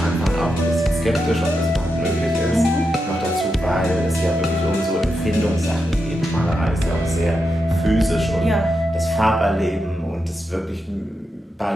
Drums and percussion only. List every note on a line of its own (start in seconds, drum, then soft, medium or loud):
0.26 kick medium
0.26 closed hi-hat medium
0.56 closed hi-hat soft
0.86 kick medium
0.86 closed hi-hat medium
1.15 cross-stick medium
1.15 closed hi-hat medium
1.45 closed hi-hat medium
1.75 kick medium
1.75 closed hi-hat medium
2.05 closed hi-hat medium
2.35 closed hi-hat soft
2.65 closed hi-hat soft
2.94 cross-stick medium
2.94 closed hi-hat medium
3.25 closed hi-hat soft
3.54 kick medium
3.54 closed hi-hat medium
3.84 closed hi-hat soft
4.15 closed hi-hat soft
4.44 cross-stick medium
4.44 closed hi-hat medium
4.74 closed hi-hat soft
5.03 kick medium
5.03 closed hi-hat medium
5.33 closed hi-hat medium
5.63 closed hi-hat soft
5.93 kick medium
5.93 closed hi-hat soft
6.23 snare soft
6.37 high tom soft
6.52 mid tom medium
6.67 floor tom medium
6.82 kick soft
6.82 ride medium
7.71 mid tom soft
7.86 floor tom soft
8.01 kick medium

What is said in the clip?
Anfang auch ein bisschen skeptisch, ob das überhaupt möglich ist. Mhm. Noch dazu, weil es ja wirklich um so Empfindungssachen geht. Malerei ist ja auch sehr physisch und ja. das Farberleben und das wirklich bei